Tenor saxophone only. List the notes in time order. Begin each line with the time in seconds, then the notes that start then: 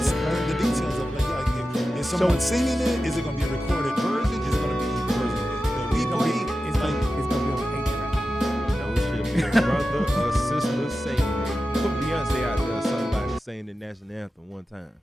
Already playing: G#4
0.11 A4
0.65 F#4
1.20 D4
1.76 C#4
2.03 D4
2.31 E4
3.70 D4
4.25 F#4
5.09 G#4
5.63 A4
5.91 F#4
6.49 G#4
6.77 G#4
7.05 F#4
7.61 G#4
8.16 G#4
8.73 B4
9.56 C#5
10.09 D5
10.65 B4
11.21 A4
11.49 G#4
12.60 E4
13.14 F#4